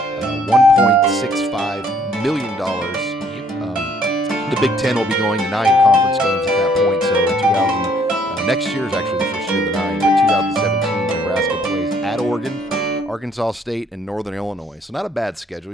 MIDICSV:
0, 0, Header, 1, 3, 480
1, 0, Start_track
1, 0, Key_signature, -1, "minor"
1, 0, Tempo, 543478
1, 678, Time_signature, 2, 2, 24, 8
1, 13084, End_track
2, 0, Start_track
2, 0, Title_t, "Bouzouki"
2, 0, Program_c, 0, 25
2, 0, Note_on_c, 0, 72, 85
2, 185, Note_off_c, 0, 72, 0
2, 203, Note_on_c, 0, 76, 91
2, 448, Note_off_c, 0, 76, 0
2, 458, Note_on_c, 0, 79, 96
2, 684, Note_off_c, 0, 79, 0
2, 688, Note_on_c, 0, 77, 97
2, 917, Note_on_c, 0, 72, 77
2, 931, Note_off_c, 0, 77, 0
2, 1142, Note_off_c, 0, 72, 0
2, 1169, Note_on_c, 0, 74, 93
2, 1388, Note_off_c, 0, 74, 0
2, 1398, Note_on_c, 0, 76, 88
2, 1623, Note_off_c, 0, 76, 0
2, 1627, Note_on_c, 0, 74, 96
2, 1858, Note_off_c, 0, 74, 0
2, 1880, Note_on_c, 0, 69, 78
2, 1934, Note_off_c, 0, 69, 0
2, 1945, Note_on_c, 0, 69, 60
2, 2002, Note_off_c, 0, 69, 0
2, 2013, Note_on_c, 0, 69, 68
2, 2069, Note_off_c, 0, 69, 0
2, 2080, Note_on_c, 0, 69, 63
2, 2139, Note_off_c, 0, 69, 0
2, 2150, Note_on_c, 0, 69, 70
2, 2184, Note_off_c, 0, 69, 0
2, 2195, Note_on_c, 0, 69, 61
2, 2272, Note_off_c, 0, 69, 0
2, 2357, Note_on_c, 0, 72, 78
2, 2472, Note_off_c, 0, 72, 0
2, 2485, Note_on_c, 0, 70, 72
2, 2596, Note_off_c, 0, 70, 0
2, 2600, Note_on_c, 0, 74, 79
2, 3049, Note_off_c, 0, 74, 0
2, 3317, Note_on_c, 0, 76, 89
2, 3543, Note_off_c, 0, 76, 0
2, 3547, Note_on_c, 0, 74, 101
2, 3779, Note_off_c, 0, 74, 0
2, 3801, Note_on_c, 0, 69, 93
2, 4030, Note_on_c, 0, 72, 103
2, 4051, Note_off_c, 0, 69, 0
2, 4260, Note_off_c, 0, 72, 0
2, 4274, Note_on_c, 0, 70, 89
2, 4378, Note_off_c, 0, 70, 0
2, 4381, Note_on_c, 0, 69, 91
2, 4504, Note_off_c, 0, 69, 0
2, 4512, Note_on_c, 0, 70, 110
2, 4750, Note_off_c, 0, 70, 0
2, 4754, Note_on_c, 0, 69, 85
2, 4985, Note_off_c, 0, 69, 0
2, 4988, Note_on_c, 0, 67, 97
2, 5243, Note_on_c, 0, 72, 99
2, 5244, Note_off_c, 0, 67, 0
2, 5466, Note_off_c, 0, 72, 0
2, 5473, Note_on_c, 0, 76, 117
2, 5701, Note_off_c, 0, 76, 0
2, 5717, Note_on_c, 0, 74, 100
2, 6187, Note_off_c, 0, 74, 0
2, 6191, Note_on_c, 0, 72, 96
2, 6312, Note_on_c, 0, 70, 87
2, 6321, Note_off_c, 0, 72, 0
2, 6414, Note_off_c, 0, 70, 0
2, 6418, Note_on_c, 0, 69, 94
2, 6554, Note_off_c, 0, 69, 0
2, 6558, Note_on_c, 0, 67, 79
2, 6657, Note_off_c, 0, 67, 0
2, 6661, Note_on_c, 0, 70, 80
2, 6782, Note_off_c, 0, 70, 0
2, 6791, Note_on_c, 0, 72, 93
2, 7147, Note_off_c, 0, 72, 0
2, 7150, Note_on_c, 0, 76, 99
2, 7378, Note_off_c, 0, 76, 0
2, 7402, Note_on_c, 0, 74, 97
2, 7624, Note_off_c, 0, 74, 0
2, 7643, Note_on_c, 0, 69, 80
2, 7882, Note_on_c, 0, 72, 97
2, 7889, Note_off_c, 0, 69, 0
2, 8128, Note_off_c, 0, 72, 0
2, 8131, Note_on_c, 0, 70, 88
2, 8243, Note_off_c, 0, 70, 0
2, 8246, Note_on_c, 0, 69, 81
2, 8355, Note_off_c, 0, 69, 0
2, 8377, Note_on_c, 0, 70, 103
2, 8615, Note_off_c, 0, 70, 0
2, 8620, Note_on_c, 0, 69, 83
2, 8833, Note_off_c, 0, 69, 0
2, 8852, Note_on_c, 0, 67, 85
2, 9069, Note_off_c, 0, 67, 0
2, 9084, Note_on_c, 0, 76, 93
2, 9304, Note_off_c, 0, 76, 0
2, 9324, Note_on_c, 0, 74, 101
2, 9568, Note_off_c, 0, 74, 0
2, 9572, Note_on_c, 0, 69, 80
2, 9788, Note_off_c, 0, 69, 0
2, 9809, Note_on_c, 0, 72, 95
2, 10027, Note_off_c, 0, 72, 0
2, 10036, Note_on_c, 0, 70, 89
2, 10148, Note_off_c, 0, 70, 0
2, 10155, Note_on_c, 0, 72, 83
2, 10280, Note_off_c, 0, 72, 0
2, 10289, Note_on_c, 0, 74, 92
2, 10729, Note_off_c, 0, 74, 0
2, 11227, Note_on_c, 0, 74, 85
2, 11454, Note_off_c, 0, 74, 0
2, 13084, End_track
3, 0, Start_track
3, 0, Title_t, "Steel-string acoustic guitar"
3, 0, Program_c, 1, 25
3, 0, Note_on_c, 1, 50, 62
3, 0, Note_on_c, 1, 62, 50
3, 0, Note_on_c, 1, 65, 37
3, 0, Note_on_c, 1, 69, 53
3, 175, Note_off_c, 1, 50, 0
3, 188, Note_on_c, 1, 45, 65
3, 332, Note_off_c, 1, 62, 0
3, 332, Note_off_c, 1, 65, 0
3, 335, Note_off_c, 1, 69, 0
3, 422, Note_on_c, 1, 62, 46
3, 428, Note_on_c, 1, 65, 35
3, 428, Note_on_c, 1, 69, 51
3, 621, Note_off_c, 1, 65, 0
3, 622, Note_off_c, 1, 62, 0
3, 625, Note_off_c, 1, 69, 0
3, 659, Note_off_c, 1, 45, 0
3, 672, Note_on_c, 1, 43, 65
3, 905, Note_on_c, 1, 70, 52
3, 911, Note_on_c, 1, 67, 43
3, 915, Note_on_c, 1, 62, 44
3, 1142, Note_off_c, 1, 43, 0
3, 1155, Note_on_c, 1, 50, 63
3, 1297, Note_off_c, 1, 62, 0
3, 1298, Note_off_c, 1, 67, 0
3, 1298, Note_off_c, 1, 70, 0
3, 1395, Note_on_c, 1, 62, 46
3, 1401, Note_on_c, 1, 70, 52
3, 1403, Note_on_c, 1, 67, 35
3, 1591, Note_off_c, 1, 62, 0
3, 1593, Note_off_c, 1, 67, 0
3, 1593, Note_off_c, 1, 70, 0
3, 1624, Note_off_c, 1, 50, 0
3, 1651, Note_on_c, 1, 45, 66
3, 1879, Note_on_c, 1, 57, 50
3, 1885, Note_on_c, 1, 61, 46
3, 1892, Note_on_c, 1, 64, 45
3, 2113, Note_off_c, 1, 45, 0
3, 2119, Note_on_c, 1, 40, 70
3, 2265, Note_off_c, 1, 57, 0
3, 2270, Note_off_c, 1, 61, 0
3, 2271, Note_off_c, 1, 64, 0
3, 2343, Note_on_c, 1, 57, 46
3, 2351, Note_on_c, 1, 61, 34
3, 2356, Note_on_c, 1, 64, 51
3, 2545, Note_off_c, 1, 57, 0
3, 2547, Note_off_c, 1, 61, 0
3, 2551, Note_off_c, 1, 64, 0
3, 2588, Note_off_c, 1, 40, 0
3, 2597, Note_on_c, 1, 50, 65
3, 2834, Note_on_c, 1, 57, 48
3, 2838, Note_on_c, 1, 62, 44
3, 2843, Note_on_c, 1, 65, 52
3, 3066, Note_off_c, 1, 50, 0
3, 3083, Note_on_c, 1, 45, 63
3, 3223, Note_off_c, 1, 57, 0
3, 3225, Note_off_c, 1, 62, 0
3, 3228, Note_off_c, 1, 65, 0
3, 3318, Note_on_c, 1, 57, 42
3, 3321, Note_on_c, 1, 62, 37
3, 3332, Note_on_c, 1, 65, 44
3, 3513, Note_off_c, 1, 57, 0
3, 3517, Note_off_c, 1, 62, 0
3, 3519, Note_off_c, 1, 65, 0
3, 3550, Note_off_c, 1, 45, 0
3, 3566, Note_on_c, 1, 50, 74
3, 3792, Note_on_c, 1, 57, 54
3, 3796, Note_on_c, 1, 62, 47
3, 3804, Note_on_c, 1, 65, 52
3, 4032, Note_off_c, 1, 50, 0
3, 4034, Note_on_c, 1, 45, 72
3, 4181, Note_off_c, 1, 57, 0
3, 4185, Note_off_c, 1, 62, 0
3, 4186, Note_off_c, 1, 65, 0
3, 4271, Note_on_c, 1, 57, 50
3, 4281, Note_on_c, 1, 65, 54
3, 4282, Note_on_c, 1, 62, 38
3, 4470, Note_off_c, 1, 57, 0
3, 4472, Note_off_c, 1, 62, 0
3, 4474, Note_off_c, 1, 65, 0
3, 4505, Note_off_c, 1, 45, 0
3, 4525, Note_on_c, 1, 53, 76
3, 4757, Note_on_c, 1, 60, 57
3, 4762, Note_on_c, 1, 65, 49
3, 4766, Note_on_c, 1, 69, 61
3, 4990, Note_off_c, 1, 53, 0
3, 5012, Note_on_c, 1, 48, 70
3, 5144, Note_off_c, 1, 60, 0
3, 5147, Note_off_c, 1, 65, 0
3, 5149, Note_off_c, 1, 69, 0
3, 5247, Note_on_c, 1, 60, 49
3, 5250, Note_on_c, 1, 65, 46
3, 5256, Note_on_c, 1, 69, 52
3, 5438, Note_off_c, 1, 60, 0
3, 5440, Note_off_c, 1, 65, 0
3, 5441, Note_off_c, 1, 69, 0
3, 5473, Note_off_c, 1, 48, 0
3, 5487, Note_on_c, 1, 52, 73
3, 5716, Note_on_c, 1, 58, 56
3, 5722, Note_on_c, 1, 64, 50
3, 5728, Note_on_c, 1, 67, 56
3, 5950, Note_off_c, 1, 52, 0
3, 5971, Note_on_c, 1, 52, 72
3, 6102, Note_off_c, 1, 58, 0
3, 6107, Note_off_c, 1, 64, 0
3, 6108, Note_off_c, 1, 67, 0
3, 6197, Note_on_c, 1, 58, 53
3, 6206, Note_on_c, 1, 64, 48
3, 6214, Note_on_c, 1, 67, 46
3, 6391, Note_off_c, 1, 58, 0
3, 6398, Note_off_c, 1, 64, 0
3, 6399, Note_off_c, 1, 67, 0
3, 6432, Note_off_c, 1, 52, 0
3, 6441, Note_on_c, 1, 45, 73
3, 6677, Note_on_c, 1, 64, 59
3, 6683, Note_on_c, 1, 61, 44
3, 6686, Note_on_c, 1, 57, 48
3, 6907, Note_off_c, 1, 45, 0
3, 6924, Note_on_c, 1, 40, 73
3, 7063, Note_off_c, 1, 57, 0
3, 7064, Note_off_c, 1, 64, 0
3, 7065, Note_off_c, 1, 61, 0
3, 7151, Note_on_c, 1, 57, 46
3, 7155, Note_on_c, 1, 61, 43
3, 7163, Note_on_c, 1, 64, 54
3, 7347, Note_off_c, 1, 57, 0
3, 7349, Note_off_c, 1, 61, 0
3, 7354, Note_off_c, 1, 64, 0
3, 7388, Note_off_c, 1, 40, 0
3, 7390, Note_on_c, 1, 50, 69
3, 7643, Note_on_c, 1, 57, 52
3, 7648, Note_on_c, 1, 62, 49
3, 7649, Note_on_c, 1, 65, 51
3, 7860, Note_off_c, 1, 50, 0
3, 7888, Note_on_c, 1, 45, 71
3, 8026, Note_off_c, 1, 57, 0
3, 8028, Note_off_c, 1, 62, 0
3, 8028, Note_off_c, 1, 65, 0
3, 8120, Note_on_c, 1, 57, 46
3, 8124, Note_on_c, 1, 62, 45
3, 8133, Note_on_c, 1, 65, 44
3, 8312, Note_off_c, 1, 57, 0
3, 8315, Note_off_c, 1, 62, 0
3, 8317, Note_off_c, 1, 65, 0
3, 8349, Note_off_c, 1, 45, 0
3, 8366, Note_on_c, 1, 43, 71
3, 8598, Note_on_c, 1, 55, 55
3, 8604, Note_on_c, 1, 58, 48
3, 8604, Note_on_c, 1, 62, 57
3, 8828, Note_off_c, 1, 43, 0
3, 8834, Note_on_c, 1, 50, 68
3, 8983, Note_off_c, 1, 55, 0
3, 8984, Note_off_c, 1, 58, 0
3, 8986, Note_off_c, 1, 62, 0
3, 9075, Note_on_c, 1, 55, 49
3, 9082, Note_on_c, 1, 58, 42
3, 9085, Note_on_c, 1, 62, 58
3, 9268, Note_off_c, 1, 55, 0
3, 9270, Note_off_c, 1, 58, 0
3, 9274, Note_off_c, 1, 62, 0
3, 9301, Note_off_c, 1, 50, 0
3, 9324, Note_on_c, 1, 45, 71
3, 9551, Note_on_c, 1, 52, 55
3, 9555, Note_on_c, 1, 57, 52
3, 9562, Note_on_c, 1, 61, 54
3, 9786, Note_off_c, 1, 45, 0
3, 9792, Note_on_c, 1, 40, 76
3, 9937, Note_off_c, 1, 52, 0
3, 9940, Note_off_c, 1, 57, 0
3, 9942, Note_off_c, 1, 61, 0
3, 10033, Note_on_c, 1, 52, 49
3, 10039, Note_on_c, 1, 57, 40
3, 10043, Note_on_c, 1, 61, 50
3, 10226, Note_off_c, 1, 52, 0
3, 10230, Note_off_c, 1, 57, 0
3, 10230, Note_off_c, 1, 61, 0
3, 10260, Note_off_c, 1, 40, 0
3, 10278, Note_on_c, 1, 50, 74
3, 10518, Note_on_c, 1, 57, 54
3, 10524, Note_on_c, 1, 62, 49
3, 10527, Note_on_c, 1, 65, 56
3, 10742, Note_off_c, 1, 50, 0
3, 10761, Note_on_c, 1, 45, 68
3, 10901, Note_off_c, 1, 57, 0
3, 10904, Note_off_c, 1, 62, 0
3, 10907, Note_off_c, 1, 65, 0
3, 10995, Note_on_c, 1, 57, 47
3, 11000, Note_on_c, 1, 62, 44
3, 11005, Note_on_c, 1, 65, 52
3, 11187, Note_off_c, 1, 57, 0
3, 11190, Note_off_c, 1, 62, 0
3, 11193, Note_off_c, 1, 65, 0
3, 11222, Note_off_c, 1, 45, 0
3, 11225, Note_on_c, 1, 50, 58
3, 11227, Note_on_c, 1, 57, 43
3, 11233, Note_on_c, 1, 62, 55
3, 11237, Note_on_c, 1, 66, 55
3, 11245, Note_on_c, 1, 69, 63
3, 11453, Note_off_c, 1, 50, 0
3, 11453, Note_off_c, 1, 57, 0
3, 11457, Note_off_c, 1, 62, 0
3, 11459, Note_off_c, 1, 66, 0
3, 11463, Note_off_c, 1, 69, 0
3, 13084, End_track
0, 0, End_of_file